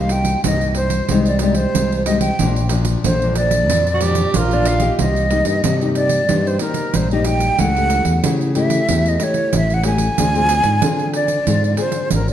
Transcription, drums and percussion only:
0.09 pandeiro medium
0.25 pandeiro medium
0.44 pandeiro medium
0.61 pandeiro soft
0.75 pandeiro medium
0.90 pandeiro medium
1.09 pandeiro medium
1.25 pandeiro soft
1.39 pandeiro medium
1.55 pandeiro medium
1.75 pandeiro medium
1.92 pandeiro soft
2.06 pandeiro medium
2.21 pandeiro medium
2.39 pandeiro medium
2.56 pandeiro soft
2.69 pandeiro medium
2.85 pandeiro medium
3.04 pandeiro medium
3.22 pandeiro soft
3.35 pandeiro medium
3.51 pandeiro medium
3.70 pandeiro medium
3.87 pandeiro soft
4.01 pandeiro medium
4.15 pandeiro medium
4.34 pandeiro medium
4.51 pandeiro soft
4.65 pandeiro medium
4.80 pandeiro medium
4.99 pandeiro medium
5.16 pandeiro soft
5.31 pandeiro medium
5.45 pandeiro medium
5.64 pandeiro medium
5.81 pandeiro soft
5.95 pandeiro soft
6.09 pandeiro medium
6.29 pandeiro medium
6.47 pandeiro soft
6.59 pandeiro medium
6.74 pandeiro medium
6.94 pandeiro medium
7.11 pandeiro soft
7.24 pandeiro medium
7.40 pandeiro medium
7.59 pandeiro medium
7.76 pandeiro soft
7.90 pandeiro medium
8.05 pandeiro medium
8.24 pandeiro medium
8.41 pandeiro soft
8.55 pandeiro medium
8.70 pandeiro medium
8.89 pandeiro medium
9.06 pandeiro soft
9.20 pandeiro medium
9.34 pandeiro soft
9.53 pandeiro medium
9.70 pandeiro soft
9.84 pandeiro medium
9.98 pandeiro medium
10.18 pandeiro medium
10.35 pandeiro soft
10.49 pandeiro medium
10.63 pandeiro medium
10.82 pandeiro medium
10.99 pandeiro soft
11.14 pandeiro medium
11.28 pandeiro soft
11.47 pandeiro medium
11.64 pandeiro soft
11.77 pandeiro medium
11.92 pandeiro medium
12.11 pandeiro medium
12.28 pandeiro soft

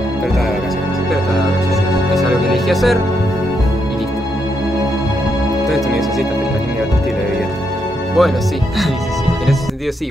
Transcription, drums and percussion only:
0.30 taiko loud
1.75 taiko low-mid soft
1.95 taiko medium
3.19 taiko low-mid medium
3.60 taiko medium
5.06 taiko low-mid soft
5.26 taiko medium
6.50 taiko low-mid medium
6.92 taiko medium
8.40 taiko low-mid soft
8.62 taiko medium
9.47 taiko mid medium

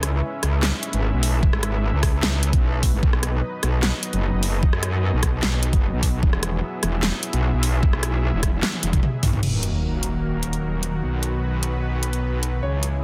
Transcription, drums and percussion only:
0.03 cross-stick medium
0.03 closed hi-hat medium
0.43 cross-stick medium
0.43 closed hi-hat medium
0.63 snare loud
0.63 clap loud
0.83 closed hi-hat medium
0.93 closed hi-hat soft
1.23 open hi-hat medium
1.43 kick loud
1.53 cross-stick medium
1.63 cross-stick medium
1.63 closed hi-hat medium
2.03 kick medium
2.03 cross-stick medium
2.03 open hi-hat medium
2.23 snare loud
2.23 clap medium
2.43 closed hi-hat medium
2.53 kick loud
2.53 closed hi-hat soft
2.83 kick medium
2.83 open hi-hat loud
3.03 kick loud
3.13 cross-stick medium
3.23 cross-stick medium
3.23 closed hi-hat medium
3.63 cross-stick medium
3.63 closed hi-hat medium
3.83 snare loud
3.83 clap medium
4.03 closed hi-hat medium
4.13 closed hi-hat soft
4.43 open hi-hat loud
4.63 kick loud
4.73 cross-stick medium
4.83 cross-stick medium
4.83 closed hi-hat medium
5.23 kick medium
5.23 cross-stick medium
5.23 closed hi-hat medium
5.43 snare loud
5.43 clap medium
5.63 closed hi-hat medium
5.73 kick loud
5.73 closed hi-hat soft
6.03 kick medium
6.03 open hi-hat loud
6.23 kick loud
6.33 cross-stick medium
6.43 cross-stick medium
6.43 closed hi-hat medium
6.83 cross-stick medium
6.83 closed hi-hat medium
7.03 snare loud
7.03 clap medium
7.23 closed hi-hat medium
7.33 closed hi-hat soft
7.63 open hi-hat loud
7.83 kick loud
7.93 cross-stick medium
8.03 cross-stick medium
8.03 closed hi-hat medium
8.43 kick medium
8.43 cross-stick medium
8.43 closed hi-hat medium
8.63 snare loud
8.63 clap medium
8.63 high tom medium
8.73 high tom medium
8.83 closed hi-hat medium
8.93 kick loud
8.93 closed hi-hat soft
8.93 mid tom medium
9.03 mid tom medium
9.23 kick medium
9.23 mid tom loud
9.23 open hi-hat loud
9.33 mid tom medium
9.43 crash medium
9.63 closed hi-hat medium
10.03 closed hi-hat medium
10.43 closed hi-hat medium
10.53 closed hi-hat soft
10.83 closed hi-hat medium
11.23 closed hi-hat medium
11.63 closed hi-hat medium
12.03 closed hi-hat medium
12.13 closed hi-hat soft
12.43 closed hi-hat medium
12.83 closed hi-hat medium

